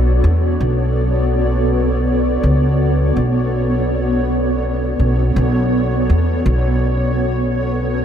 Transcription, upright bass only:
Already playing: B1
0.24 E2
0.61 B1
2.43 C#2
3.17 B1
4.99 B1
5.36 B1
6.10 E2
6.46 B1

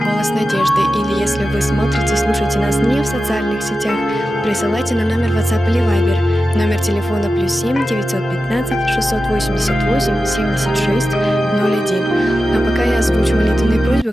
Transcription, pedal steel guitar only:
0.01 G#4
0.50 C#5
1.95 F5
3.89 A4
7.76 C5
8.71 G5
9.68 F5
11.13 D#5

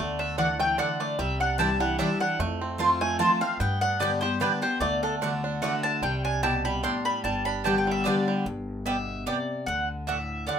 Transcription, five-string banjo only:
Already playing: A3 D4
0.19 D4
0.38 D4
0.59 A3
0.78 D4
1.00 A3
1.19 G3
1.40 D4
1.59 G4
1.80 G3
1.99 D4
2.21 G3
2.40 A3
2.61 C4
2.80 F4
3.01 A3
3.20 F4
3.41 C4
3.60 B3
3.82 D4
4.01 B3
4.22 G4
4.41 D4
4.63 G4
4.82 A3
5.03 D4
5.22 D4
5.44 D4
5.63 A3
5.84 D4
6.03 G3
6.25 D4
6.43 G4
6.65 G3
6.84 D4
7.06 G3
7.25 G3
7.46 D4
7.65 G4
7.87 G3
8.06 D4
8.28 G3

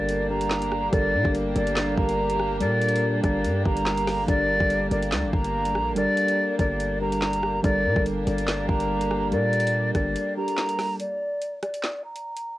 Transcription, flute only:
Already playing: D5
0.30 A#5
0.93 D5
1.56 D5
1.97 A#5
2.61 D5
3.23 D5
3.65 A#5
4.28 D5
4.92 D5
5.33 A#5
5.97 D5
6.59 D5
7.01 A#5
7.64 D5
8.27 D5
8.69 A#5
9.32 D5
9.95 D5
10.37 A#5
11.00 D5
11.63 D5
12.04 A#5

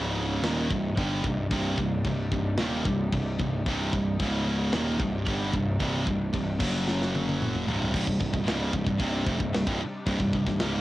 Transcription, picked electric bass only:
Already playing: C#1
0.42 D#1
0.70 C1
0.97 G1
1.24 C1
1.50 C1
1.78 C1
2.05 C1
2.31 C1
2.58 D#1
2.85 C1
3.12 C1
3.40 C1
3.65 C1
3.93 C1
4.20 C#1
4.73 D#1
4.99 C1
5.26 G1
5.53 C1
5.80 C1
6.06 C1
6.33 C1
6.60 F#1
7.68 C1
7.94 C1
8.07 C1
8.20 C1
8.33 C1
8.47 C#1
8.73 C1
8.86 C1
8.99 C1
9.26 F1
9.40 C1
9.54 C1
9.67 C1
10.06 C1
10.19 C1
10.33 C1
10.47 C1
10.61 C#1

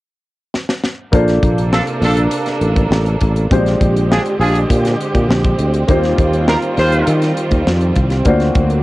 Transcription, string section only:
1.13 C3 A#3 D4 A4
3.51 D3 G#3 C4 G4
5.89 D#3 G3 F4
8.25 D3 F#3 A#3

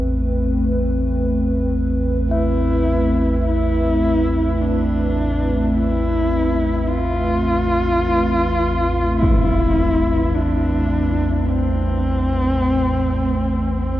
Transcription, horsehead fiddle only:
2.30 E4
3.46 E4
4.61 D4
5.74 E4
6.87 F4
9.18 E4
10.35 D4
11.49 C4
13.81 C4

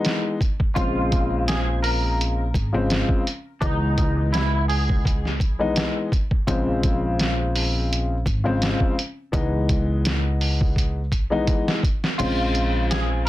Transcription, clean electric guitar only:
0.75 F4
1.48 G#4
1.83 A#4
3.61 D#4
4.33 E4
4.68 G#4
12.18 F4
12.91 G#4
13.25 A#4

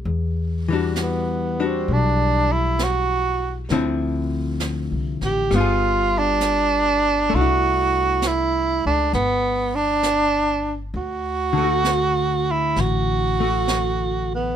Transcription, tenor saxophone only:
1.02 B3
1.66 C4
1.92 D4
2.52 E4
2.83 F#4
5.25 G4
5.55 F4
6.19 D4
7.35 F#4
8.27 E4
8.86 D4
9.14 B3
9.75 D4
10.97 F#4
12.51 E4
12.80 F#4
14.34 B3

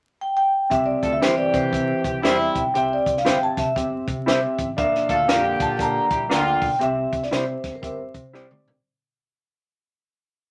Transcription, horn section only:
1.02 A3 F4 A4
1.22 E3 C4 G4
2.04 E3 C4 G4
2.22 C3 G3 E4
5.09 A3 F4 A4
5.28 D3 A#3 G4
6.11 G3 E4 G4
6.30 D3 A#3 F4

